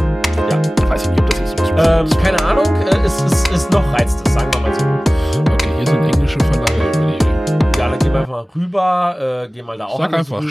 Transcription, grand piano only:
0.00 0.30 G#3 medium
0.00 0.30 D#4 medium
0.00 0.30 F4 medium
0.00 0.30 C5 medium
0.37 0.70 G#3 medium
0.37 0.70 D#4 medium
0.37 0.71 F4 medium
0.37 0.71 C5 medium
0.77 1.11 G#3 medium
0.77 1.11 D#4 medium
0.77 1.11 F4 medium
0.77 1.11 C5 medium
1.17 1.51 G#3 medium
1.17 1.51 D#4 medium
1.17 1.51 F4 medium
1.17 1.51 C5 medium
1.57 2.02 G#3 medium
1.57 2.02 D#4 medium
1.57 2.02 F4 medium
1.57 2.02 C5 medium
2.11 2.44 G#3 medium
2.11 2.45 D#4 medium
2.11 2.45 F4 medium
2.11 2.45 C5 medium
2.51 2.85 G#3 medium
2.51 2.85 D#4 medium
2.51 2.85 F4 medium
2.51 2.85 G#4 medium
2.91 3.25 G#3 medium
2.91 3.25 C#4 medium
2.91 3.25 F4 medium
2.91 3.25 C#5 medium
3.32 3.65 G#3 medium
3.32 3.65 C#4 medium
3.32 3.65 F4 medium
3.32 3.65 C#5 medium
3.72 4.16 G#3 medium
3.72 4.16 C#4 medium
3.72 4.16 F4 medium
3.72 4.17 C#5 medium
4.25 4.59 G#3 medium
4.25 4.59 C#4 medium
4.25 4.59 F4 medium
4.25 4.59 C#5 medium
4.66 4.99 G#3 medium
4.66 4.99 C#4 medium
4.66 4.99 F4 medium
4.66 4.99 G4 medium
5.06 5.39 A#3 medium
5.06 5.39 D#4 medium
5.06 5.39 G4 medium
5.06 5.39 C#5 medium
5.46 5.79 A#3 medium
5.46 5.79 D#4 medium
5.46 5.79 G4 medium
5.46 5.80 C#5 medium
5.86 6.31 A#3 medium
5.86 6.31 D#4 medium
5.86 6.31 G4 medium
5.86 6.31 C#5 medium
6.40 6.73 A#3 medium
6.40 6.73 D#4 medium
6.40 6.73 G4 medium
6.40 6.73 C#5 loud
6.80 7.13 A#3 medium
6.80 7.13 D#4 medium
6.80 7.13 G4 medium
6.80 7.13 C#5 medium
7.20 7.53 G#3 medium
7.20 7.54 D#4 medium
7.20 7.54 F4 medium
7.20 7.54 C5 medium
7.60 7.94 G#3 medium
7.60 7.94 D#4 medium
7.60 7.94 F4 medium
7.60 7.94 C5 medium
8.00 8.25 G#3 medium
8.00 8.25 D#4 medium
8.00 8.25 F4 medium
8.00 8.25 C5 medium

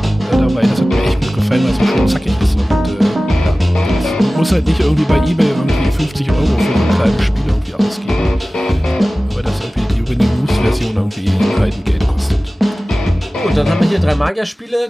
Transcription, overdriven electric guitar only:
0.91 1.08 C4 medium
0.91 1.08 F#4 medium
0.91 1.08 A#4 medium
1.79 2.01 C4 medium
1.79 2.01 F#4 medium
1.79 2.02 A#4 medium
3.29 3.46 D#4 medium
3.29 3.46 F4 medium
3.29 3.46 B4 medium
3.75 3.96 D#4 medium
3.75 3.95 F4 medium
3.75 3.95 B4 medium
4.04 4.17 D#4 soft
4.04 4.17 F4 medium
4.04 4.16 C#5 medium
5.69 5.85 D#4 medium
5.69 5.85 F4 medium
5.69 5.85 B4 medium
6.58 6.72 D#4 medium
6.58 6.72 F4 medium
6.58 6.72 B4 medium
6.73 6.89 D#4 medium
6.73 6.89 F4 medium
6.73 6.89 B4 medium
8.08 8.30 C4 medium
8.08 8.30 F#4 medium
8.08 8.30 A#4 medium
8.54 8.70 C4 medium
8.54 8.70 F#4 medium
8.54 8.69 A#4 medium
8.84 8.97 C4 soft
8.84 8.96 F#4 medium
8.84 8.96 C5 medium
10.49 10.70 C4 medium
10.49 10.70 F#4 medium
10.49 10.70 A#4 medium
11.40 11.56 C4 medium
11.40 11.57 F#4 medium
11.40 11.57 A#4 medium
12.90 13.06 D#4 medium
12.90 13.06 F4 medium
12.90 13.07 B4 medium
13.35 13.51 D#4 medium
13.35 13.50 F4 medium
13.35 13.50 B4 medium
13.66 13.78 D#4 soft
13.66 13.78 F4 medium
13.66 13.78 C#5 medium

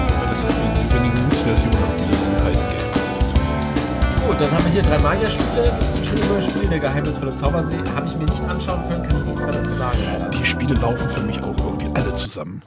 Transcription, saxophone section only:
0.07 0.43 E3 medium
0.07 0.43 F#3 medium
0.07 0.41 B3 loud
0.41 0.90 E3 medium
0.41 0.91 F#3 medium
0.41 0.73 A3 loud
0.74 0.81 A3 medium
0.89 1.32 E3 medium
0.89 1.32 F#3 medium
0.89 1.28 B3 loud
1.31 1.71 E3 medium
1.31 1.71 F#3 medium
1.31 1.71 A3 medium
1.72 2.08 D3 medium
1.72 2.03 A3 medium
2.06 2.85 B2 medium
2.06 2.55 D3 medium
2.06 2.39 G3 medium
2.38 2.54 A3 medium
2.53 2.95 D3 medium
2.53 2.95 G3 medium
2.53 2.93 B3 medium
2.94 3.34 D3 medium
2.94 3.34 G3 medium
2.94 3.26 B3 medium
3.35 4.14 F#3 medium
3.35 3.69 A3 medium
3.35 4.14 C4 medium
4.01 4.16 D4 medium
4.17 4.83 F#3 medium
4.17 4.96 A3 medium
4.17 4.58 C4 medium
4.83 5.11 D3 medium
4.83 5.12 F#3 medium
4.83 5.10 B3 loud
5.11 5.40 D3 medium
5.11 5.91 F#3 medium
5.11 5.40 A3 medium
5.40 6.19 B2 medium
5.40 6.19 D3 medium
5.40 6.07 G3 medium

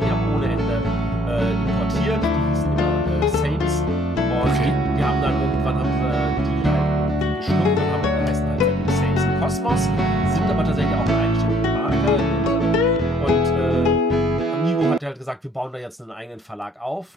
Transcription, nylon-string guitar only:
0.00 1.92 A4 medium
2.23 2.78 E4 medium
2.78 3.22 F4 medium
3.22 3.27 G#4 medium
3.34 3.41 A4 loud
3.60 4.16 F4 medium
4.17 6.06 E4 medium
7.21 7.65 F#4 medium
7.65 7.76 G#4 medium
7.76 8.03 A4 medium
8.04 8.60 C#5 medium
8.60 8.67 B4 medium
8.88 9.15 A4 medium
9.16 9.66 F#4 medium
11.64 12.07 F#4 medium
12.07 12.18 G#4 medium
12.18 12.45 A4 medium
12.46 12.53 C#5 medium
12.74 13.28 B4 medium
13.28 13.84 G#4 medium
13.85 14.36 G#4 medium

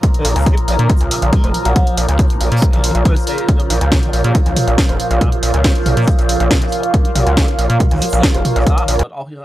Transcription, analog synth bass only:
0.25 0.34 A#1 loud
0.36 0.53 C#2 medium
0.68 0.77 A#1 medium
0.79 0.88 A#2 loud
1.01 1.09 C#2 medium
1.22 1.31 A#1 medium
1.44 1.52 F1 medium
1.65 1.74 A#1 loud
1.98 2.07 A#1 medium
2.09 2.26 C#2 medium
2.41 2.50 A#1 medium
2.52 2.60 A#2 loud
2.73 2.91 A#1 medium
2.95 3.03 A#1 medium
3.70 3.79 A#1 loud
3.81 3.99 C#2 medium
4.13 4.22 A#1 medium
4.24 4.33 A#2 loud
4.46 4.55 C#2 medium
4.68 4.76 A#1 medium
4.89 4.98 F1 medium
5.11 5.19 A#1 medium
5.43 5.52 A#1 loud
5.54 5.71 C#2 medium
5.86 5.95 A#1 medium
5.97 6.06 A#2 loud
6.19 6.36 A#1 medium
6.40 6.49 A#1 medium
7.15 7.24 A#1 loud
7.27 7.44 C#2 medium
7.59 7.68 A#1 medium
7.70 7.78 A#2 loud
7.91 8.00 C#2 medium
8.13 8.21 A#1 medium
8.35 8.43 F1 medium
8.56 8.65 A#1 medium
8.88 8.97 A#1 loud
8.99 9.03 C#2 medium

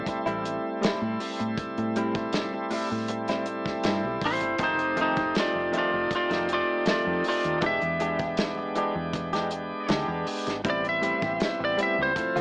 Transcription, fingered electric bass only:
0.26 0.57 A1 medium
1.02 1.16 A2 medium
1.40 1.55 A2 medium
1.78 2.70 A2 medium
2.92 3.67 A2 medium
3.85 4.01 G2 medium
4.04 4.21 B1 medium
4.22 4.40 A1 medium
4.42 4.58 G1 medium
4.59 5.06 F1 medium
5.17 5.32 F1 medium
5.55 5.70 F1 medium
5.93 6.08 F1 medium
6.30 6.61 F1 medium
7.07 7.21 F2 medium
7.45 7.59 D#2 medium
7.62 7.78 E1 loud
7.82 8.74 E2 medium
8.95 9.72 E2 medium
9.90 10.06 D2 medium
10.08 10.23 E2 medium
10.47 10.62 G#1 medium
10.65 11.12 A1 medium
11.22 11.37 A1 loud
11.60 11.75 A1 medium
11.98 12.13 C#2 medium
12.36 12.40 D2 medium

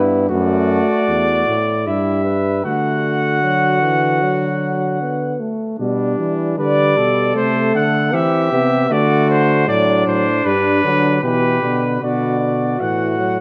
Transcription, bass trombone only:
0.00 0.29 G2 medium
0.31 0.80 F#2 medium
1.08 1.44 E2 medium
1.47 1.88 A2 medium
1.86 2.64 G2 medium
2.65 5.36 D3 medium
5.80 6.16 B2 medium
6.18 6.60 E3 medium
6.58 6.96 D3 medium
6.97 7.37 B2 medium
7.36 7.74 C3 medium
7.74 8.13 D3 medium
8.13 8.51 E3 medium
8.52 8.90 C3 medium
8.90 9.66 D3 medium
9.67 10.06 A2 medium
10.07 10.44 A2 medium
10.45 10.83 G2 medium
10.84 11.22 D3 medium
11.23 11.61 B2 medium
11.62 12.01 B2 medium
12.01 12.76 B2 medium
12.80 13.41 A2 medium

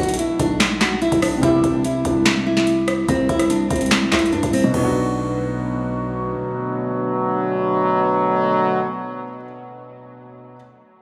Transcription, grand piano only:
0.00 1.36 B2 medium
0.00 1.38 B3 medium
0.00 1.40 D4 medium
0.00 1.41 F#4 medium
1.38 4.68 C3 medium
1.38 4.69 C4 medium
1.45 4.71 E4 medium
1.45 4.73 G4 medium
4.64 9.23 B2 medium
4.71 9.29 B3 medium
4.77 9.36 D4 medium
4.84 9.43 F#4 medium

